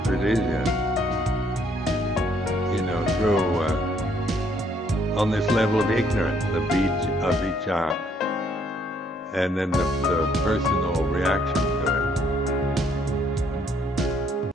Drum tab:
CC |----------------|----------------|----------------|----------------|
HH |x-x-x-x-x-x-x-x-|x-x-x-x-x-x-x-x-|x-x-x-x-x-x-x-x-|----------------|
SD |----o--o----o---|----o--o----o---|----o--o----o---|o---------------|
FT |------oo--o---o-|------oo--o---o-|------oo--o---o-|----------------|
BD |o---o---o---o-o-|----o---o---o---|o---o---o---o---|o---------------|

CC |x---------------|----------------|
HH |x-x-x-x-x-x-x-x-|x-x-x-x-x-x-x-x-|
SD |----o-------o---|----o-------o---|
FT |------o--------o|------o--------o|
BD |o---o---o---o---|o---o---o---o---|